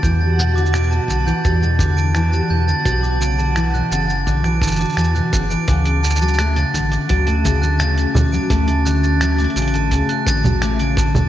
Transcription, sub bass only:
X:1
M:4/4
L:1/8
Q:1/4=85
K:D
V:1 name="Sub bass" clef=bass
E,,3 B,,, E,,3 E,, | B,,,3 F,,, B,,, F,,, E,, F,,, | D,,3 A,,, D,,3 D,, | D,,3 A,,, D,, A,,,3 |]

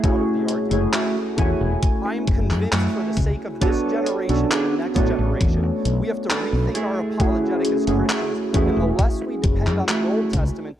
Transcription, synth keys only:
X:1
M:4/4
L:1/16
Q:1/4=67
K:F#m
V:1 name="Synth keys"
[A,CEFG]3 [A,CEFG] z2 [A,CEFg]8- [A,CEFg]2 | [B,DFAc]3 [B,CDFA] z2 [A,B,DFc]8 z2 | [A,CEFG]3 [A,CEFG] z2 [A,CEFG]8- [A,CEFG]2 |]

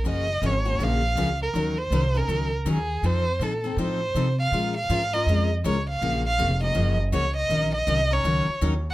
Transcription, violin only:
X:1
M:4/4
L:1/8
Q:"Swing" 1/4=161
K:Gblyd
V:1 name="Violin"
e2 d2 f3 B- | B c2 B2 z A2 | c2 =A2 c3 f- | f f2 e2 z d f- |
f f2 e2 z d e- | e e2 d3 z2 |]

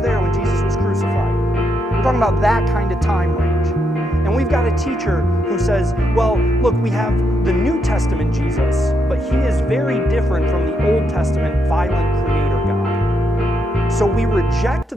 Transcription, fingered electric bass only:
X:1
M:4/4
L:1/16
Q:"Swing 16ths" 1/4=81
K:Bb
V:1 name="Fingered electric bass" clef=bass
G,,,2 G,,,2 G,,2 A,,,4 A,,,2 G,,,2 B,,,2 | E,,2 E,,2 E,2 E,,2 E,,2 z D,, F,, z A,,,2 | B,,,2 B,,,2 B,,2 B,,,4 B,,,2 A,,,2 C,,2- | C,,2 C,,2 C,2 C,,4 D,,2 D,,2 C,,2 |
G,,,2 G,,,2 G,,2 A,,,4 A,,,2 G,,,2 B,,,2 |]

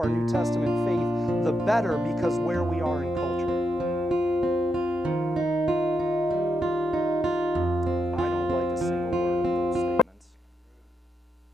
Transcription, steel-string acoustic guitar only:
X:1
M:4/4
L:1/8
Q:"Swing 16ths" 1/4=96
K:Bblyd
V:1 name="Steel-string acoustic guitar"
B,, D F D F, F D F | F,, C F C F, F C F | _E, _E F E G, F E F | F,, C F C F, F C F |]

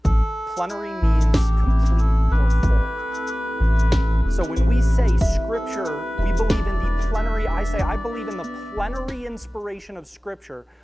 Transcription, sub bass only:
X:1
M:4/4
L:1/8
Q:"Swing 16ths" 1/4=93
K:Am
V:1 name="Sub bass" clef=bass
A,,, z2 A,,,2 A,,,2 A,,, | A,,, z2 A,,,2 E,,, A,,,2 | E,,, z2 E,,,2 E,,,2 E,,, | E,,, z2 E,,,2 B,,, E,,,2 |]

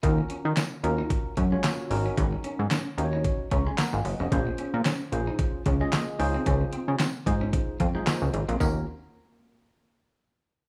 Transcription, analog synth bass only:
X:1
M:4/4
L:1/16
Q:"Swing 16ths" 1/4=112
K:Ebdor
V:1 name="Analog synth bass" clef=bass
E,,2 z E, z2 E,,2 z2 G,,2 z2 A,,,2 | A,,,2 z A,, z2 E,,3 z D,,2 z A,,, G,,, F,,, | B,,,2 z B,, z2 B,,,2 z2 D,,2 z2 D,,2 | D,,2 z D, z2 A,,3 z F,,2 z D,, A,,, B,,, |
E,,2 z12 z2 |]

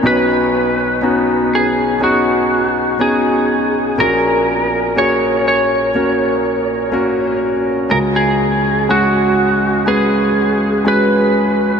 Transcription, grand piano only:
X:1
M:4/4
L:1/8
Q:1/4=61
K:F#
V:1 name="Grand piano"
[B,CDF]2 [B,CDF]2 [B,CDG]2 [B,CDF]2 | [A,CFG]2 [A,CFG]2 [A,CFA]2 [A,CFA]2 | [G,CFG]2 [G,CFG]2 [G,CFB]2 [G,CFG]2 |]
V:2 name="Grand piano" clef=bass
[B,,,B,,]8 | [A,,,A,,]8 | [C,,C,]8 |]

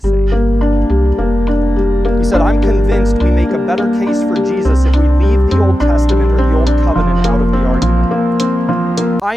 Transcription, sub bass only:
X:1
M:4/4
L:1/8
Q:1/4=104
K:Gm
V:1 name="Sub bass" clef=bass
G,,,3 C,, F,,,4 | G,,,3 C,, z4 | C,,3 F,, B,,,4 | F,,,3 B,,, z4 |]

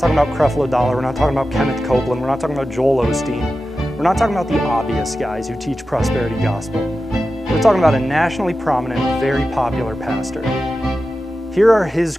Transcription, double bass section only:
X:1
M:4/4
L:1/8
Q:1/4=81
K:Ador
V:1 name="Double bass section" clef=bass
A,,, A,,, A,,, A,,, A,,, A,,, z2 | D,, D,, D,, D,, D,, D,, z2 | A,,, A,,, A,,, A,,, A,,, A,,, z2 | C,, C,, C,, C,, C,, C,, z2 |]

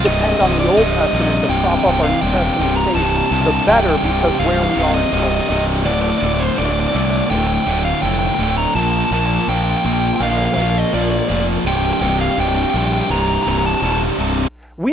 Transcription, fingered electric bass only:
X:1
M:4/4
L:1/8
Q:1/4=83
K:Cdor
V:1 name="Fingered electric bass" clef=bass
C,,, C,,, C,,, B,,, C,,, C,,, E,,, C,,, | C,,, C,, C,,, C,,, C,,, C,,, C,,, C,,, | D,,, D,,, D,,, C,, D,,, D,,, F,,, D,,, | B,,, B,,, B,,, B,,, B,,, B,,, B,,, F,,, |
C,,, C,,, C,,, B,,, C,,, C,,, E,,, C,,, |]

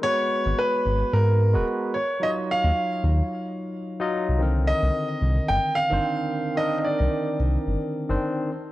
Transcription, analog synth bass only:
X:1
M:4/4
L:1/16
Q:"Swing 16ths" 1/4=110
K:Cphr
V:1 name="Analog synth bass" clef=bass
z3 A,,, z2 A,,, z A,,3 E,,, z4 | z3 E,, z2 E,, z8 C,,- | C,,2 z C,, z2 C,, z G,,, z2 G,,, z4 | z3 C,, z2 C,, z G,,, z2 G,,, z4 |]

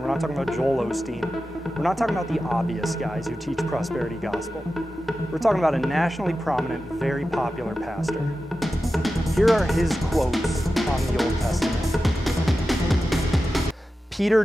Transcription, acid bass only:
X:1
M:4/4
L:1/16
Q:1/4=140
K:none
V:1 name="Acid bass" clef=bass
E E, z F, F E, z ^G, E2 E, F, E z E E, | E, z B, E, z E, E, F,2 E, E, z E, E, E z | E E, z F, F E, z ^G, E2 E, F, E z E E, | E, z B, E, z E, E, F,2 E, E, z E, E, E z |
E E, z F, F E, z ^G, E z E, E D,2 B, F, | E, z B, E, z E, E, F,2 E, E, z E, E, E z | E E, z F, F E, z ^G, E2 E, F, E z E E, | E, z B, E, z E, E, F,2 E, E, z E, E, E z |]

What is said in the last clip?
We're not talking about Joel Osteen. We're not talking about the obvious guys who teach prosperity gospel. We're talking about a nationally prominent, very popular pastor. Here are his quotes on the Old Testament. Peter,